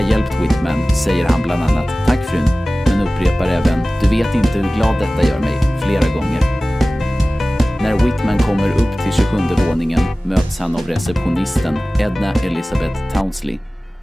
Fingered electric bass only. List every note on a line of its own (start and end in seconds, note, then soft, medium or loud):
0.11 0.27 C2 loud
0.31 0.47 C2 medium
0.50 0.67 D2 medium
0.70 0.86 C2 medium
0.89 1.06 D2 medium
1.09 1.26 C2 medium
1.29 1.46 B1 medium
1.49 1.65 A1 medium
1.68 1.93 F1 loud
1.98 2.23 G1 medium
2.28 2.44 F1 medium
2.47 2.64 F2 medium
2.67 2.83 F1 loud
2.86 3.03 G1 loud
3.06 3.22 G1 medium
3.26 3.42 F1 loud
3.45 3.62 F1 medium
3.65 3.82 A1 medium
3.85 4.02 G1 medium
4.04 4.21 A1 loud
4.24 4.41 G1 medium
4.44 4.61 F1 loud
4.63 4.80 E1 medium
4.83 5.08 C2 loud
5.13 5.38 D2 medium
5.43 5.59 C2 medium
5.62 5.79 C3 loud
5.82 5.99 C2 medium
6.02 6.24 D2 loud
6.22 6.39 B1 medium
6.41 6.58 C2 loud
6.61 6.78 C2 loud
6.81 7.02 D2 medium
7.00 7.17 C2 loud
7.20 7.37 D2 loud
7.40 7.57 C2 medium
7.60 7.77 B1 medium
7.80 7.96 A1 medium
7.99 8.25 G1 medium
8.29 8.54 A1 medium
8.59 8.80 G1 medium
8.78 8.95 G2 loud
8.98 9.15 G1 loud
9.18 9.35 A1 loud
9.38 9.55 F1 medium
9.58 9.71 G1 loud
9.97 10.10 G1 loud
10.37 10.50 G1 loud
11.16 11.50 C2 medium
11.56 11.73 G1 medium
11.76 11.95 G1 medium
11.95 12.12 B1 medium
12.16 12.49 C2 medium
12.75 13.16 C2 medium
13.15 13.21 G1 medium